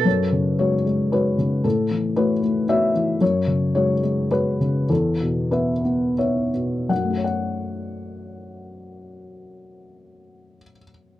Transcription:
<<
  \new Staff \with { instrumentName = "Felt piano" } { \time 3/4 \key fis \minor \tempo 4 = 100 cis''4 cis''4 b'4 | a'4 b'4 e''4 | cis''4 cis''4 b'4 | a'4 b'4 cis''8 r8 |
<fis, fis a fis' cis'' fis''>2.~ | <fis, fis a fis' cis'' fis''>2. | }
  \new Staff \with { instrumentName = "Felt piano" } { \time 3/4 \key fis \minor fis,8 cis8 <gis fis'>8 gis8 <gis fis' cis''>8 cis8 | a,8 e8 <a fis' cis''>8 a8 <a fis' cis''>8 e8 | fis,8 cis8 <gis fis'>8 gis8 <gis fis' cis''>8 cis8 | e,8 b,8 <b e''>8 b8 <b b' e''>8 b,8 |
r2. | r2. | }
>>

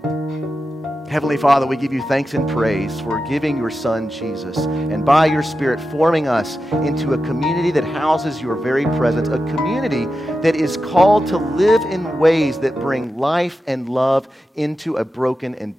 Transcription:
<<
  \new Staff \with { instrumentName = "Felt piano" } { \time 6/8 \key ees \minor \tempo 4. = 56 << { r2. | r4 bes''4 r4 | r4 aes''4 r4 | r4 bes''4 r4 |
r4 ces'''4 r4 | r4 bes''4 r4 | } \\ { <f'' bes''>8 ges'8 f''8 ges'8 f''8 bes''8 | des''8 f'4 f'8 des''8 f'8 | des''8 f'4 f'8 des''8 f'8 | f''8 ges'4 ges'8 f''8 ges'8 |
ees''8 aes'4 aes'8 ees''8 aes'8 | des''8 f'4 f'8 des''8 f'8 | } >> }
  \new Staff \with { instrumentName = "Felt piano" } { \time 6/8 \key ees \minor ees4. bes4 r8 | <ees, ees>4. ees'8 r8 bes8 | <ees, ees>4. ees'8 r8 des'8 | <ees, ees>4. ees'8 r8 bes8 |
<ees, ees>4 ees'8 des'8 ees'8 ces'8 | <ees, ees>4. ees'8 r8 bes8 | }
>>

